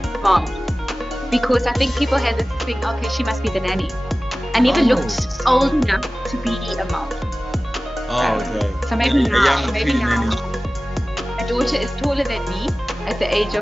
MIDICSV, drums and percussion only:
0, 0, Header, 1, 2, 480
1, 0, Start_track
1, 0, Key_signature, -5, "major"
1, 0, Tempo, 428571
1, 43, Time_signature, 4, 2, 24, 8
1, 15206, End_track
2, 0, Start_track
2, 0, Title_t, "Drums"
2, 42, Note_on_c, 9, 42, 88
2, 42, Note_on_c, 9, 51, 49
2, 154, Note_off_c, 9, 42, 0
2, 154, Note_off_c, 9, 51, 0
2, 165, Note_on_c, 9, 37, 83
2, 277, Note_off_c, 9, 37, 0
2, 283, Note_on_c, 9, 42, 68
2, 395, Note_off_c, 9, 42, 0
2, 405, Note_on_c, 9, 36, 61
2, 517, Note_off_c, 9, 36, 0
2, 522, Note_on_c, 9, 42, 88
2, 634, Note_off_c, 9, 42, 0
2, 762, Note_on_c, 9, 36, 103
2, 762, Note_on_c, 9, 42, 69
2, 874, Note_off_c, 9, 36, 0
2, 874, Note_off_c, 9, 42, 0
2, 1002, Note_on_c, 9, 39, 122
2, 1002, Note_on_c, 9, 42, 87
2, 1114, Note_off_c, 9, 39, 0
2, 1114, Note_off_c, 9, 42, 0
2, 1125, Note_on_c, 9, 37, 82
2, 1237, Note_off_c, 9, 37, 0
2, 1243, Note_on_c, 9, 42, 71
2, 1355, Note_off_c, 9, 42, 0
2, 1482, Note_on_c, 9, 42, 88
2, 1594, Note_off_c, 9, 42, 0
2, 1605, Note_on_c, 9, 37, 85
2, 1717, Note_off_c, 9, 37, 0
2, 1722, Note_on_c, 9, 36, 63
2, 1723, Note_on_c, 9, 42, 53
2, 1785, Note_off_c, 9, 42, 0
2, 1785, Note_on_c, 9, 42, 71
2, 1834, Note_off_c, 9, 36, 0
2, 1897, Note_off_c, 9, 42, 0
2, 1962, Note_on_c, 9, 36, 119
2, 1963, Note_on_c, 9, 42, 87
2, 1963, Note_on_c, 9, 49, 113
2, 1963, Note_on_c, 9, 51, 49
2, 2074, Note_off_c, 9, 36, 0
2, 2075, Note_off_c, 9, 42, 0
2, 2075, Note_off_c, 9, 49, 0
2, 2075, Note_off_c, 9, 51, 0
2, 2203, Note_on_c, 9, 37, 64
2, 2203, Note_on_c, 9, 42, 70
2, 2315, Note_off_c, 9, 37, 0
2, 2315, Note_off_c, 9, 42, 0
2, 2443, Note_on_c, 9, 42, 89
2, 2555, Note_off_c, 9, 42, 0
2, 2682, Note_on_c, 9, 36, 114
2, 2683, Note_on_c, 9, 42, 68
2, 2794, Note_off_c, 9, 36, 0
2, 2795, Note_off_c, 9, 42, 0
2, 2923, Note_on_c, 9, 37, 63
2, 2923, Note_on_c, 9, 39, 126
2, 2923, Note_on_c, 9, 42, 88
2, 3035, Note_off_c, 9, 37, 0
2, 3035, Note_off_c, 9, 39, 0
2, 3035, Note_off_c, 9, 42, 0
2, 3163, Note_on_c, 9, 37, 81
2, 3163, Note_on_c, 9, 42, 71
2, 3275, Note_off_c, 9, 37, 0
2, 3275, Note_off_c, 9, 42, 0
2, 3403, Note_on_c, 9, 42, 86
2, 3515, Note_off_c, 9, 42, 0
2, 3643, Note_on_c, 9, 42, 53
2, 3704, Note_off_c, 9, 42, 0
2, 3704, Note_on_c, 9, 42, 69
2, 3816, Note_off_c, 9, 42, 0
2, 3883, Note_on_c, 9, 42, 85
2, 3883, Note_on_c, 9, 51, 49
2, 3995, Note_off_c, 9, 42, 0
2, 3995, Note_off_c, 9, 51, 0
2, 4123, Note_on_c, 9, 37, 63
2, 4123, Note_on_c, 9, 42, 69
2, 4235, Note_off_c, 9, 37, 0
2, 4235, Note_off_c, 9, 42, 0
2, 4245, Note_on_c, 9, 36, 66
2, 4357, Note_off_c, 9, 36, 0
2, 4363, Note_on_c, 9, 42, 81
2, 4475, Note_off_c, 9, 42, 0
2, 4602, Note_on_c, 9, 36, 116
2, 4603, Note_on_c, 9, 42, 67
2, 4714, Note_off_c, 9, 36, 0
2, 4715, Note_off_c, 9, 42, 0
2, 4843, Note_on_c, 9, 39, 126
2, 4843, Note_on_c, 9, 42, 84
2, 4955, Note_off_c, 9, 39, 0
2, 4955, Note_off_c, 9, 42, 0
2, 5083, Note_on_c, 9, 42, 69
2, 5195, Note_off_c, 9, 42, 0
2, 5323, Note_on_c, 9, 42, 84
2, 5435, Note_off_c, 9, 42, 0
2, 5563, Note_on_c, 9, 42, 51
2, 5625, Note_off_c, 9, 42, 0
2, 5625, Note_on_c, 9, 42, 69
2, 5737, Note_off_c, 9, 42, 0
2, 5802, Note_on_c, 9, 36, 126
2, 5803, Note_on_c, 9, 42, 82
2, 5803, Note_on_c, 9, 51, 49
2, 5914, Note_off_c, 9, 36, 0
2, 5915, Note_off_c, 9, 42, 0
2, 5915, Note_off_c, 9, 51, 0
2, 6044, Note_on_c, 9, 37, 59
2, 6044, Note_on_c, 9, 42, 65
2, 6156, Note_off_c, 9, 37, 0
2, 6156, Note_off_c, 9, 42, 0
2, 6283, Note_on_c, 9, 42, 76
2, 6395, Note_off_c, 9, 42, 0
2, 6522, Note_on_c, 9, 36, 112
2, 6523, Note_on_c, 9, 42, 65
2, 6634, Note_off_c, 9, 36, 0
2, 6635, Note_off_c, 9, 42, 0
2, 6763, Note_on_c, 9, 37, 61
2, 6763, Note_on_c, 9, 39, 127
2, 6763, Note_on_c, 9, 42, 81
2, 6875, Note_off_c, 9, 37, 0
2, 6875, Note_off_c, 9, 39, 0
2, 6875, Note_off_c, 9, 42, 0
2, 7003, Note_on_c, 9, 37, 81
2, 7003, Note_on_c, 9, 42, 63
2, 7115, Note_off_c, 9, 37, 0
2, 7115, Note_off_c, 9, 42, 0
2, 7243, Note_on_c, 9, 42, 81
2, 7355, Note_off_c, 9, 42, 0
2, 7482, Note_on_c, 9, 42, 51
2, 7544, Note_off_c, 9, 42, 0
2, 7544, Note_on_c, 9, 42, 65
2, 7656, Note_off_c, 9, 42, 0
2, 7722, Note_on_c, 9, 42, 77
2, 7722, Note_on_c, 9, 51, 49
2, 7834, Note_off_c, 9, 42, 0
2, 7834, Note_off_c, 9, 51, 0
2, 7963, Note_on_c, 9, 37, 60
2, 7963, Note_on_c, 9, 42, 65
2, 8075, Note_off_c, 9, 37, 0
2, 8075, Note_off_c, 9, 42, 0
2, 8085, Note_on_c, 9, 36, 65
2, 8197, Note_off_c, 9, 36, 0
2, 8203, Note_on_c, 9, 42, 78
2, 8315, Note_off_c, 9, 42, 0
2, 8442, Note_on_c, 9, 36, 115
2, 8443, Note_on_c, 9, 42, 62
2, 8554, Note_off_c, 9, 36, 0
2, 8555, Note_off_c, 9, 42, 0
2, 8683, Note_on_c, 9, 39, 127
2, 8683, Note_on_c, 9, 42, 80
2, 8795, Note_off_c, 9, 39, 0
2, 8795, Note_off_c, 9, 42, 0
2, 8923, Note_on_c, 9, 42, 64
2, 9035, Note_off_c, 9, 42, 0
2, 9163, Note_on_c, 9, 42, 77
2, 9275, Note_off_c, 9, 42, 0
2, 9403, Note_on_c, 9, 42, 49
2, 9465, Note_off_c, 9, 42, 0
2, 9465, Note_on_c, 9, 42, 62
2, 9577, Note_off_c, 9, 42, 0
2, 9642, Note_on_c, 9, 36, 121
2, 9643, Note_on_c, 9, 42, 79
2, 9643, Note_on_c, 9, 51, 54
2, 9754, Note_off_c, 9, 36, 0
2, 9755, Note_off_c, 9, 42, 0
2, 9755, Note_off_c, 9, 51, 0
2, 9883, Note_on_c, 9, 37, 65
2, 9883, Note_on_c, 9, 42, 66
2, 9995, Note_off_c, 9, 37, 0
2, 9995, Note_off_c, 9, 42, 0
2, 10123, Note_on_c, 9, 42, 79
2, 10235, Note_off_c, 9, 42, 0
2, 10362, Note_on_c, 9, 36, 113
2, 10363, Note_on_c, 9, 42, 66
2, 10474, Note_off_c, 9, 36, 0
2, 10475, Note_off_c, 9, 42, 0
2, 10602, Note_on_c, 9, 37, 64
2, 10602, Note_on_c, 9, 39, 121
2, 10602, Note_on_c, 9, 42, 78
2, 10714, Note_off_c, 9, 37, 0
2, 10714, Note_off_c, 9, 39, 0
2, 10714, Note_off_c, 9, 42, 0
2, 10842, Note_on_c, 9, 37, 77
2, 10842, Note_on_c, 9, 42, 67
2, 10954, Note_off_c, 9, 37, 0
2, 10954, Note_off_c, 9, 42, 0
2, 11082, Note_on_c, 9, 42, 77
2, 11194, Note_off_c, 9, 42, 0
2, 11323, Note_on_c, 9, 42, 49
2, 11384, Note_off_c, 9, 42, 0
2, 11384, Note_on_c, 9, 42, 66
2, 11496, Note_off_c, 9, 42, 0
2, 11563, Note_on_c, 9, 42, 79
2, 11563, Note_on_c, 9, 51, 53
2, 11675, Note_off_c, 9, 42, 0
2, 11675, Note_off_c, 9, 51, 0
2, 11803, Note_on_c, 9, 37, 67
2, 11803, Note_on_c, 9, 42, 64
2, 11915, Note_off_c, 9, 37, 0
2, 11915, Note_off_c, 9, 42, 0
2, 11925, Note_on_c, 9, 36, 60
2, 12037, Note_off_c, 9, 36, 0
2, 12043, Note_on_c, 9, 42, 80
2, 12155, Note_off_c, 9, 42, 0
2, 12282, Note_on_c, 9, 36, 104
2, 12282, Note_on_c, 9, 42, 67
2, 12394, Note_off_c, 9, 36, 0
2, 12394, Note_off_c, 9, 42, 0
2, 12522, Note_on_c, 9, 39, 116
2, 12522, Note_on_c, 9, 42, 80
2, 12522, Note_on_c, 9, 51, 44
2, 12634, Note_off_c, 9, 39, 0
2, 12634, Note_off_c, 9, 42, 0
2, 12634, Note_off_c, 9, 51, 0
2, 12762, Note_on_c, 9, 42, 67
2, 12874, Note_off_c, 9, 42, 0
2, 13002, Note_on_c, 9, 42, 81
2, 13114, Note_off_c, 9, 42, 0
2, 13242, Note_on_c, 9, 42, 53
2, 13304, Note_off_c, 9, 42, 0
2, 13304, Note_on_c, 9, 42, 67
2, 13416, Note_off_c, 9, 42, 0
2, 13482, Note_on_c, 9, 36, 116
2, 13482, Note_on_c, 9, 42, 87
2, 13482, Note_on_c, 9, 51, 50
2, 13594, Note_off_c, 9, 36, 0
2, 13594, Note_off_c, 9, 42, 0
2, 13594, Note_off_c, 9, 51, 0
2, 13723, Note_on_c, 9, 37, 64
2, 13723, Note_on_c, 9, 42, 70
2, 13835, Note_off_c, 9, 37, 0
2, 13835, Note_off_c, 9, 42, 0
2, 13962, Note_on_c, 9, 42, 85
2, 14074, Note_off_c, 9, 42, 0
2, 14202, Note_on_c, 9, 36, 102
2, 14203, Note_on_c, 9, 42, 69
2, 14314, Note_off_c, 9, 36, 0
2, 14315, Note_off_c, 9, 42, 0
2, 14443, Note_on_c, 9, 37, 68
2, 14443, Note_on_c, 9, 39, 114
2, 14443, Note_on_c, 9, 42, 81
2, 14555, Note_off_c, 9, 37, 0
2, 14555, Note_off_c, 9, 39, 0
2, 14555, Note_off_c, 9, 42, 0
2, 14683, Note_on_c, 9, 37, 90
2, 14683, Note_on_c, 9, 42, 69
2, 14795, Note_off_c, 9, 37, 0
2, 14795, Note_off_c, 9, 42, 0
2, 14922, Note_on_c, 9, 42, 80
2, 15034, Note_off_c, 9, 42, 0
2, 15163, Note_on_c, 9, 42, 54
2, 15206, Note_off_c, 9, 42, 0
2, 15206, End_track
0, 0, End_of_file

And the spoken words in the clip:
mom because I think people had this thing, okay, she must be the nanny. I never oh. looked old enough to be a mom. Oh, um, okay. So maybe yeah, now, maybe now, nanny. my daughter is taller than me at the age wow.